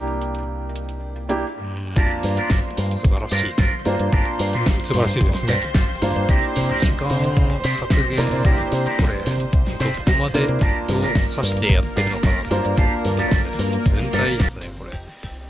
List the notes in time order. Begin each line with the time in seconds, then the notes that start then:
Already playing: C2 A#3 D4 E4 G4 G5
0.21 closed hi-hat
0.35 closed hi-hat
0.76 closed hi-hat
0.89 closed hi-hat
1.29 A#3 D4 E4 G4, closed hi-hat
1.96 G1 A#3 D4 F4 G4 A#4 C5 A5 C6, kick, closed hi-hat, crash, shaker
2.11 shaker
2.23 G2, muted clean electric guitar stroke, open hi-hat
2.37 D4 F4 G4 A#4, muted picked electric bass stroke, closed hi-hat, shaker
2.50 G1, kick, snare, closed hi-hat, shaker
2.65 shaker
2.77 G2, muted clean electric guitar stroke, open hi-hat
2.91 muted clean electric guitar stroke, closed hi-hat, shaker
3.04 G1, muted clean electric guitar stroke, kick, closed hi-hat, shaker
3.19 shaker
3.31 G2 D4 F4 G4 A#4, open hi-hat
3.45 muted picked electric bass stroke, closed hi-hat, shaker
3.58 G1 D4 F4 G4 A#4, kick, snare, closed hi-hat, shaker
3.73 shaker
3.85 G2 A#3 D4 F4 C5, muted clean electric guitar stroke, open hi-hat
3.99 G2, closed hi-hat, shaker
4.12 G1 A#3 D4 F4 G4 A#4 A5, kick, closed hi-hat, shaker
4.27 shaker
4.39 G2, muted clean electric guitar stroke, open hi-hat
4.53 D4 F4 G4 C5, muted picked electric bass stroke, closed hi-hat, shaker
4.66 G1, kick, snare, closed hi-hat, shaker
4.81 shaker
4.93 G2, muted clean electric guitar stroke, open hi-hat
5.07 muted clean electric guitar stroke, closed hi-hat, shaker
5.20 G1, muted clean electric guitar stroke, kick, closed hi-hat, shaker
5.35 snare, shaker
5.47 G2 D4 F4 G4 A#4, open hi-hat
5.62 muted picked electric bass stroke, closed hi-hat, shaker
5.74 G1 D4 F4 G4 C5, kick, snare, closed hi-hat, shaker
5.89 shaker
6.01 G2 A#3 D4 F4 C5, muted clean electric guitar stroke, open hi-hat
6.16 G2, closed hi-hat, shaker
6.28 C2 A#3 C4 D4 E4 G4 A#4, kick, closed hi-hat, shaker
6.43 shaker
6.55 C3, muted clean electric guitar stroke, open hi-hat
6.69 C4 E4 G4 A#4, muted picked electric bass stroke, closed hi-hat, shaker
6.82 C2, kick, snare, closed hi-hat, shaker
6.97 shaker
7.09 C3, muted clean electric guitar stroke, open hi-hat
7.23 muted clean electric guitar stroke, closed hi-hat, shaker
7.36 C2, muted clean electric guitar stroke, kick, closed hi-hat, shaker
7.51 shaker
7.63 C3 C4 E4 G4 C5, open hi-hat
7.78 muted picked electric bass stroke, closed hi-hat, shaker
7.90 C2 C4 E4 G4 A#4, kick, snare, closed hi-hat, shaker
8.05 shaker
8.18 C3 A#3 D4 E4 A#4, muted clean electric guitar stroke, open hi-hat
8.31 C3, closed hi-hat, shaker
8.44 C2 A#3 C4 D4 E4 G4 A#4, kick, closed hi-hat, shaker
8.59 shaker
8.72 C3, muted clean electric guitar stroke, open hi-hat
8.85 C4 E4 G4 A#4, muted picked electric bass stroke, closed hi-hat, shaker
8.99 C2, kick, snare, closed hi-hat, shaker
9.14 shaker
9.26 C3, muted clean electric guitar stroke, open hi-hat
9.39 muted clean electric guitar stroke, closed hi-hat, shaker
9.53 C2, kick, closed hi-hat, shaker
9.67 snare, shaker
9.79 C3 C4 E4 G4 C5, open hi-hat
9.94 muted picked electric bass stroke, closed hi-hat, shaker
10.07 C2 C4 E4 G4 A#4, kick, snare, closed hi-hat, shaker
10.22 shaker
10.34 C3 A#3 D4 E4 A#4, muted clean electric guitar stroke, open hi-hat
10.48 C3, closed hi-hat, shaker
10.60 G1 A#3 D4 F4 G4 A#4 A5, kick, closed hi-hat, shaker
10.76 shaker
10.88 G2, muted clean electric guitar stroke, open hi-hat
11.02 D4 F4 G4 A#4, muted picked electric bass stroke, closed hi-hat, shaker
11.15 G1, kick, snare, closed hi-hat, shaker
11.30 shaker
11.43 G2, muted clean electric guitar stroke, open hi-hat
11.56 muted clean electric guitar stroke, closed hi-hat, shaker
11.69 G1, muted clean electric guitar stroke, kick, closed hi-hat, shaker
11.84 shaker
11.96 G2 D4 F4 G4 C5, open hi-hat
12.11 muted picked electric bass stroke, closed hi-hat, shaker
12.23 G1 D4 F4 G4 A#4, kick, snare, closed hi-hat, shaker
12.38 shaker
12.50 G2 A#3 D4 F4 C5, muted clean electric guitar stroke, open hi-hat
12.65 G2, closed hi-hat, shaker
12.77 G1 A#3 D4 F4 G4 C5 A5, kick, closed hi-hat, shaker
12.92 shaker
13.04 G2, muted clean electric guitar stroke, open hi-hat
13.18 D4 F4 G4 A4, muted picked electric bass stroke, closed hi-hat, shaker
13.31 G1, kick, snare, closed hi-hat, shaker
13.46 shaker
13.59 G2, muted clean electric guitar stroke, open hi-hat
13.72 muted clean electric guitar stroke, closed hi-hat, shaker
13.85 G1, muted clean electric guitar stroke, kick, closed hi-hat, shaker
14.00 snare, shaker
14.13 G2 D4 F4 G4 A4, open hi-hat
14.27 muted picked electric bass stroke, closed hi-hat, shaker
14.39 G1 D4 F4 G4 A#4, kick, snare, closed hi-hat, shaker